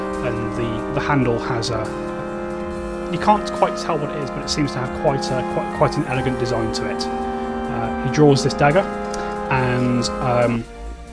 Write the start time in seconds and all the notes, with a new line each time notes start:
Already playing: C2 C3 G3 D#4 G4 C5
0.50 G4
1.66 F1 F2 G#3 C4 F4 C5
3.34 D#5
3.89 F5
4.98 G#5
5.72 A#5
5.80 G#5
5.89 G5
5.98 G#5
6.07 E1 E2 A#3 C4 G4 G5
7.72 G5
8.26 F1 F2 G#3 C4 G#4 F5
9.36 C5
10.45 D1 D2 A3 C4 D4 F#4